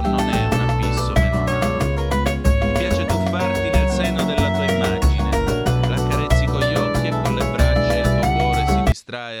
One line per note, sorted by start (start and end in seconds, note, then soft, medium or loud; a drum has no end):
0.00 0.14 E2 medium
0.00 0.49 E3 medium
0.00 0.21 G4 loud
0.00 0.18 G5 medium
0.05 0.31 G3 medium
0.05 0.31 D4 medium
0.05 0.32 E4 medium
0.05 0.17 A4 soft
0.05 0.18 E5 medium
0.05 pandeiro soft
0.05 tamborim medium
0.05 shaker soft
0.18 0.34 D4 soft
0.18 0.32 A4 medium
0.18 0.51 A4 loud
0.18 0.32 E5 medium
0.18 0.31 G5 medium
0.18 pandeiro medium
0.18 tamborim medium
0.18 shaker medium
0.32 0.48 A1 loud
0.32 0.78 A3 medium
0.32 0.78 D4 medium
0.32 0.78 F#4 medium
0.32 0.49 A4 medium
0.32 0.49 E5 medium
0.32 0.49 G5 medium
0.32 pandeiro medium
0.32 shaker medium
0.32 surdo soft
0.51 1.06 B1 loud
0.51 1.13 B2 medium
0.51 0.66 D4 medium
0.51 0.66 A4 soft
0.51 0.97 A4 medium
0.51 0.67 B4 medium
0.51 0.67 D5 medium
0.51 pandeiro medium
0.51 tamborim medium
0.51 shaker medium
0.51 surdo medium
0.68 muted cavaquinho stroke soft
0.68 pandeiro soft
0.68 tamborim medium
0.68 shaker soft
0.82 1.14 A3 medium
0.82 0.98 D4 medium
0.82 1.14 D4 medium
0.82 1.14 F#4 medium
0.82 0.97 A4 medium
0.82 0.96 B4 medium
0.82 0.96 D5 medium
0.82 pandeiro medium
0.97 1.14 A4 medium
0.97 1.14 B4 medium
0.97 1.13 D5 medium
0.97 pandeiro medium
0.97 shaker medium
0.97 surdo soft
1.15 1.71 B2 medium
1.15 1.77 F#3 medium
1.15 1.31 D4 medium
1.15 1.31 A4 medium
1.15 1.46 E5 loud
1.15 pandeiro medium
1.15 tamborim medium
1.15 shaker medium
1.15 surdo loud
1.32 1.60 A3 medium
1.32 1.60 D4 medium
1.32 1.60 F#4 medium
1.32 1.61 A4 medium
1.32 1.61 B4 medium
1.32 1.60 D5 medium
1.32 pandeiro soft
1.32 shaker soft
1.47 1.93 C#5 loud
1.47 pandeiro medium
1.47 shaker medium
1.47 surdo soft
1.61 2.06 G#3 medium
1.61 2.06 B3 medium
1.61 2.06 F4 medium
1.61 1.78 A4 medium
1.61 1.78 B4 medium
1.61 1.77 D5 medium
1.61 pandeiro medium
1.61 tamborim loud
1.61 shaker medium
1.61 surdo soft
1.79 2.35 C#2 medium
1.79 2.42 C#3 medium
1.79 1.95 F4 medium
1.79 1.95 B4 medium
1.79 1.95 C#5 medium
1.79 1.95 F5 medium
1.79 pandeiro medium
1.79 tamborim medium
1.79 shaker medium
1.79 surdo medium
1.96 2.11 A#4 medium
1.96 2.09 B4 medium
1.96 2.10 C#5 medium
1.96 2.10 F5 medium
1.96 pandeiro soft
1.96 shaker soft
2.10 2.42 G#3 medium
2.10 2.42 B3 medium
2.10 2.43 F4 medium
2.10 2.25 B4 loud
2.10 muted cavaquinho stroke soft
2.10 pandeiro medium
2.10 tamborim medium
2.10 shaker medium
2.25 2.58 B4 medium
2.25 2.34 C#5 medium
2.25 2.58 C#5 medium
2.25 2.58 F5 medium
2.25 pandeiro medium
2.25 tamborim medium
2.25 shaker medium
2.25 surdo soft
2.44 2.72 G#1 medium
2.44 3.06 G#2 medium
2.44 3.10 C#5 loud
2.44 pandeiro medium
2.44 shaker medium
2.44 surdo loud
2.61 2.88 G#3 medium
2.61 2.88 B3 medium
2.61 2.89 F4 medium
2.61 2.74 B4 medium
2.61 2.74 C#5 medium
2.61 2.75 F5 medium
2.61 pandeiro soft
2.61 tamborim medium
2.61 shaker soft
2.74 2.90 F4 medium
2.74 2.90 B4 medium
2.74 2.89 C#5 medium
2.74 2.88 F5 medium
2.74 pandeiro medium
2.74 tamborim medium
2.74 shaker medium
2.89 3.05 F2 medium
2.89 3.35 E3 medium
2.89 3.35 A#3 medium
2.89 3.35 C#4 medium
2.89 3.07 B4 medium
2.89 3.06 C#5 medium
2.89 3.06 F5 medium
2.89 pandeiro medium
2.89 shaker medium
2.89 surdo soft
3.08 3.63 F#2 medium
3.08 3.70 F#2 medium
3.08 3.23 E4 soft
3.08 3.23 A#4 medium
3.08 3.24 C#5 medium
3.08 3.39 E5 loud
3.08 3.24 F#5 medium
3.08 pandeiro medium
3.08 tamborim medium
3.08 shaker medium
3.08 surdo medium
3.25 muted cavaquinho stroke soft
3.25 pandeiro soft
3.25 tamborim medium
3.25 shaker soft
3.39 3.71 E3 medium
3.39 3.71 A#3 medium
3.39 3.71 C#4 medium
3.39 3.55 E4 medium
3.39 3.54 A#4 medium
3.39 4.01 C#5 loud
3.39 3.53 C#5 medium
3.39 3.52 F#5 medium
3.39 pandeiro medium
3.53 3.71 A#4 medium
3.53 3.70 C#5 medium
3.53 3.70 F#5 medium
3.53 pandeiro medium
3.53 shaker medium
3.53 surdo soft
3.72 4.35 C#3 medium
3.72 4.28 F#3 medium
3.72 3.88 E4 medium
3.72 3.88 A#4 soft
3.72 3.88 C#5 medium
3.72 3.88 F#5 medium
3.72 pandeiro medium
3.72 tamborim medium
3.72 shaker medium
3.72 surdo loud
3.90 4.17 E3 medium
3.90 4.17 A#3 medium
3.90 4.17 C#4 medium
3.90 4.18 A#4 medium
3.90 4.18 C#5 medium
3.90 4.17 F#5 medium
3.90 pandeiro soft
3.90 shaker soft
4.04 5.29 E5 loud
4.04 pandeiro medium
4.04 shaker medium
4.18 4.31 E3 medium
4.18 4.31 A#3 medium
4.18 4.32 C#4 medium
4.18 4.35 A#4 medium
4.18 4.35 C#5 medium
4.18 4.35 F#5 medium
4.18 pandeiro medium
4.18 tamborim medium
4.18 shaker medium
4.18 surdo soft
4.37 4.92 F#2 loud
4.37 4.99 F#2 medium
4.37 4.57 E3 medium
4.37 4.57 A#3 medium
4.37 4.57 C#4 medium
4.37 4.52 E4 soft
4.37 4.52 A#4 soft
4.37 4.53 C#5 medium
4.37 4.53 F#5 medium
4.37 pandeiro medium
4.37 tamborim medium
4.37 shaker medium
4.37 surdo soft
4.54 4.67 A#4 medium
4.54 4.67 C#5 medium
4.54 4.67 F#5 medium
4.54 pandeiro soft
4.54 shaker soft
4.68 5.12 E3 medium
4.68 5.12 A#3 medium
4.68 5.12 C#4 medium
4.68 5.01 A#4 medium
4.68 muted cavaquinho stroke soft
4.68 pandeiro medium
4.68 tamborim medium
4.68 shaker medium
4.82 5.16 A#4 soft
4.82 5.15 C#5 medium
4.82 5.15 F#5 medium
4.82 pandeiro medium
4.82 tamborim medium
4.82 shaker medium
4.82 surdo soft
5.02 5.29 C#2 medium
5.02 5.63 C#3 medium
5.02 5.32 C#5 loud
5.02 pandeiro medium
5.02 shaker medium
5.02 surdo loud
5.18 5.45 E3 medium
5.18 5.45 A#3 medium
5.18 5.46 C#4 medium
5.18 5.31 A#4 medium
5.18 5.32 C#5 medium
5.18 5.32 F#5 medium
5.18 pandeiro soft
5.18 tamborim medium
5.18 shaker soft
5.32 5.46 F#1 medium
5.32 5.48 E4 soft
5.32 5.47 A#4 medium
5.32 5.63 A#4 medium
5.32 5.46 C#5 medium
5.32 5.45 F#5 medium
5.32 pandeiro medium
5.32 tamborim medium
5.32 shaker medium
5.46 5.63 A#1 medium
5.46 5.91 A3 medium
5.46 5.92 D4 medium
5.46 5.92 F#4 medium
5.46 5.64 A#4 medium
5.46 5.63 C#5 medium
5.46 5.63 F#5 medium
5.46 pandeiro medium
5.46 shaker medium
5.46 surdo soft
5.65 6.20 B1 loud
5.65 6.27 B2 medium
5.65 5.81 D4 soft
5.65 5.81 A4 medium
5.65 6.11 B4 medium
5.65 5.81 B4 medium
5.65 5.81 D5 medium
5.65 pandeiro medium
5.65 tamborim medium
5.65 shaker medium
5.65 surdo medium
5.83 muted cavaquinho stroke soft
5.83 pandeiro soft
5.83 tamborim medium
5.83 shaker soft
5.96 6.27 A3 medium
5.96 6.12 D4 medium
5.96 6.28 D4 medium
5.96 6.28 F#4 medium
5.96 6.11 A4 medium
5.96 6.10 B4 medium
5.96 6.10 D5 medium
5.96 pandeiro medium
5.96 shaker medium
6.11 6.28 A4 medium
6.11 6.28 B4 medium
6.11 6.27 D5 medium
6.11 pandeiro medium
6.11 shaker medium
6.11 surdo soft
6.30 6.91 F#2 medium
6.30 6.85 B2 medium
6.30 6.45 D4 medium
6.30 6.45 A4 soft
6.30 6.45 B4 medium
6.30 6.46 D5 medium
6.30 6.45 E5 loud
6.30 pandeiro medium
6.30 tamborim medium
6.30 shaker medium
6.30 surdo medium
6.47 6.74 A3 medium
6.47 6.74 D4 medium
6.47 6.74 F#4 medium
6.47 6.76 A4 medium
6.47 6.75 B4 medium
6.47 6.74 D5 medium
6.47 pandeiro soft
6.47 shaker soft
6.61 7.07 D5 loud
6.61 pandeiro medium
6.61 shaker medium
6.61 surdo soft
6.75 7.20 E3 medium
6.75 7.20 G#3 medium
6.75 7.20 D4 medium
6.75 6.92 A4 medium
6.75 6.92 B4 medium
6.75 6.92 D5 medium
6.75 pandeiro medium
6.75 tamborim medium
6.75 shaker medium
6.75 surdo soft
6.94 7.49 B1 loud
6.94 7.55 B2 medium
6.94 7.09 D4 soft
6.94 7.09 G#4 soft
6.94 7.10 B4 medium
6.94 7.10 E5 medium
6.94 pandeiro medium
6.94 tamborim medium
6.94 shaker medium
6.94 surdo medium
7.11 7.24 G#4 medium
7.11 7.25 A4 medium
7.11 7.25 B4 medium
7.11 7.25 E5 medium
7.11 pandeiro soft
7.11 shaker soft
7.25 7.56 E3 medium
7.25 7.56 G#3 medium
7.25 7.56 D4 medium
7.25 7.40 B4 medium
7.25 muted cavaquinho stroke soft
7.25 pandeiro medium
7.25 tamborim medium
7.25 shaker medium
7.40 7.73 G#4 medium
7.40 7.72 B4 medium
7.40 7.56 C#5 medium
7.40 7.72 E5 medium
7.40 pandeiro medium
7.40 tamborim medium
7.40 shaker medium
7.40 surdo soft
7.58 7.86 B1 medium
7.58 8.20 B2 medium
7.58 8.19 D5 loud
7.58 pandeiro medium
7.58 shaker medium
7.58 surdo loud
7.75 8.02 E3 medium
7.75 8.02 G#3 medium
7.75 8.02 D4 medium
7.75 7.88 G#4 medium
7.75 7.88 B4 medium
7.75 7.89 E5 medium
7.75 pandeiro soft
7.75 tamborim medium
7.75 shaker soft
7.89 8.04 D4 soft
7.89 8.04 G#4 medium
7.89 8.03 B4 medium
7.89 8.02 E5 medium
7.89 pandeiro medium
7.89 tamborim medium
7.89 shaker medium
8.03 8.19 B1 loud
8.03 8.48 G3 medium
8.03 8.49 A3 medium
8.03 8.49 E4 medium
8.03 8.21 G#4 medium
8.03 8.20 B4 medium
8.03 8.20 E5 medium
8.03 pandeiro medium
8.03 shaker medium
8.03 surdo soft
8.22 8.77 C#2 medium
8.22 8.84 C#3 medium
8.22 8.37 G4 medium
8.22 8.37 A4 medium
8.22 8.38 C#5 soft
8.22 8.38 E5 medium
8.22 8.83 F#5 loud
8.22 pandeiro medium
8.22 tamborim medium
8.22 shaker medium
8.22 surdo medium
8.39 muted cavaquinho stroke soft
8.39 pandeiro soft
8.39 tamborim medium
8.39 shaker soft
8.52 8.68 G4 medium
8.52 8.67 A4 medium
8.52 8.67 C#5 medium
8.52 8.66 E5 medium
8.52 pandeiro medium
8.52 shaker medium
8.67 8.92 G3 medium
8.67 8.92 A3 medium
8.67 8.92 E4 medium
8.67 8.84 A4 medium
8.67 8.84 C#5 medium
8.67 8.84 E5 medium
8.67 pandeiro medium
8.67 shaker medium
8.67 surdo soft
8.86 8.92 C#3 medium
8.86 8.92 G4 soft
8.86 8.92 A4 medium
8.86 8.92 C#5 medium
8.86 8.92 E5 loud
8.86 8.92 E5 medium
8.86 pandeiro medium
8.86 tamborim medium
8.86 shaker medium
8.86 surdo medium